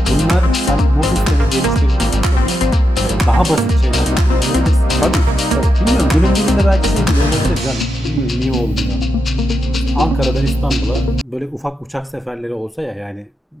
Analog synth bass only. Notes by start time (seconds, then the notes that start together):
0.06 G#1
0.19 G#1
0.43 G#1
0.67 G#1
1.03 G#1
1.16 G#1
1.40 G#1
1.64 G#1
2.00 G#1
2.13 G#1
2.37 G#1
2.61 G#1
2.97 G#1
3.09 G#1
3.33 G#1
3.58 G#2
3.93 C2
4.06 C2
4.30 C2
4.54 C2
4.90 C2
5.03 C2
5.27 C2
5.51 C2
5.87 C2
6.00 C2
6.24 C2
6.48 C2
6.84 G1
6.96 A#1
7.21 C2
7.45 G1
7.56 A#1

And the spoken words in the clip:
Bunlar sen bu sistemi geliştirdikten sonra e, daha basit şeylerde kullanabilirsin. Yani. Tabii ki. Tabii. Bilmiyorum günün birinde belki şey bile olabilir can. Bilmiyorum niye olmuyor. İşte Ankara'dan İstanbul'a böyle ufak uçak seferleri olsa ya yani